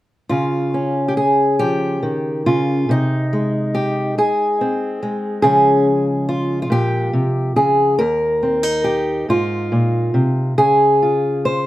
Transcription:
0.29 C#3 F4
0.74 C#4
1.08 G4
1.17 G#4
1.59 F3 G4
2.03 D#3
2.46 C#3 F4
2.89 C3 D#4
3.33 G#3
3.75 G4
4.18 G#4, muted steel-string acoustic guitar stroke
4.61 C4
5.03 G#3
5.42 C#3 F3 G#3 C#4 G#4
6.29 F4
6.62 F4
6.70 A#2 G4
7.13 C3
7.56 C#3 G#4
7.99 D#2 A#4
8.43 C4
8.63 D#4
8.84 G4
9.29 G#2 F4
9.72 A#2
10.14 C3
10.58 C#3 G#4
11.02 F4
11.45 C5

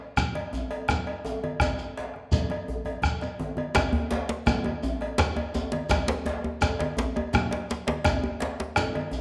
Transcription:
0.17 bombo rim, bombo low, low conga, shekere
0.35 cowbell, high conga
0.53 djembe bass, shekere
0.71 bombo rim, cowbell, djembe tone
0.88 bombo rim, bombo low, djembe slap, low conga, shekere
1.07 cowbell
1.25 djembe tone, high conga, shekere
1.44 cowbell, high conga
1.60 bombo rim, bombo low, cowbell, high conga, djembe bass, low conga, shekere
1.79 djembe tone, high conga, shekere
1.97 cowbell, djembe slap
2.14 bombo rim, high conga
2.32 bombo low, cowbell, djembe tone, high conga, low conga, shekere
2.50 bombo rim, cowbell, high conga
2.68 djembe slap, high conga, djembe bass
2.85 cowbell, djembe tone, low conga
3.02 bombo rim, bombo low, djembe slap, low conga, shekere
3.21 bombo rim, cowbell, low conga, shekere
3.39 djembe tone, high conga
3.57 cowbell, high conga
3.75 bombo rim, bombo low, cowbell, djembe slap, djembe bass, low conga, shekere
3.93 djembe tone, djembe bass
4.11 cowbell, djembe slap, djembe tone
4.29 djembe slap
4.46 bombo rim, bombo low, cowbell, djembe tone, low conga, djembe bass, shekere
4.64 cowbell, djembe tone, high conga
4.83 djembe bass, shekere
5.01 bombo rim, cowbell, djembe tone
5.18 bombo rim, bombo low, djembe slap, low conga, shekere
5.36 cowbell, djembe tone
5.54 djembe tone, high conga, shekere
5.72 cowbell, djembe slap, high conga
5.89 bombo rim, bombo low, cowbell, djembe slap, low conga, djembe bass, shekere
6.08 djembe slap, djembe tone
6.26 cowbell, djembe slap, djembe tone
6.44 djembe tone
6.61 bombo rim, bombo low, cowbell, djembe slap, djembe tone, shekere
6.79 cowbell, djembe slap, high conga
6.97 djembe slap, djembe bass, shekere
7.16 bombo rim, cowbell, djembe tone
7.33 bombo rim, bombo low, djembe slap, djembe tone, low conga, shekere
7.51 cowbell, djembe slap
7.70 djembe slap, high conga, shekere
7.87 cowbell, djembe slap, high conga
8.04 bombo rim, bombo low, cowbell, djembe tone, low conga, djembe bass, shekere
8.24 djembe tone
8.40 cowbell, djembe slap
8.42 djembe slap
8.60 djembe slap
8.76 bombo rim, cowbell, djembe tone, low conga, shekere
8.95 cowbell, high conga
9.11 djembe bass, shekere

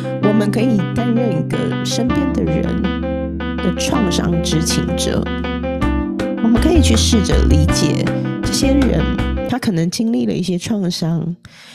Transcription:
Already playing: C3 G3 B3 D4 E4
0.04 C4
0.22 C3 G3 B3 D4 G4
0.60 C4
0.79 B3
0.98 B3
1.16 C4
1.53 B3
1.72 B3
1.91 C4
2.08 D2 F3 A3 C4 D4 E4
2.47 C4
2.66 B3
2.84 B3
3.03 C4
3.40 B3
3.58 B3
3.77 C4
3.94 D2 F3 A3 C4 D4 F4
4.32 C4
4.52 B3
4.70 B3
4.88 C4
5.26 B3
5.44 B3
5.63 C4
5.80 C2 G3 B3 D4 E4, cajon bass
6.01 cajon slap
6.19 C4, cajon slap
6.37 B3, cajon slap
6.56 C2 B3, cajon bass
6.74 E2 C4, cajon bass, cajon slap
6.94 cajon slap
7.12 B3, cajon slap
7.31 C2 B3, cajon bass
7.50 E2 C4, cajon slap
7.68 C3 G3 B3 D4 E4, cajon bass
7.88 cajon slap
8.05 C4, cajon slap
8.25 B3, cajon slap
8.43 C3 B3, cajon bass
8.62 C2 C4, cajon bass
8.82 cajon slap
9.00 B3, cajon slap
9.18 C2 B3, cajon bass
9.37 C4, cajon slap

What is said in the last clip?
我们可以担任一个身边的人的创伤知情者。我们可以去试着理解这些人，他可能经历了一些创伤，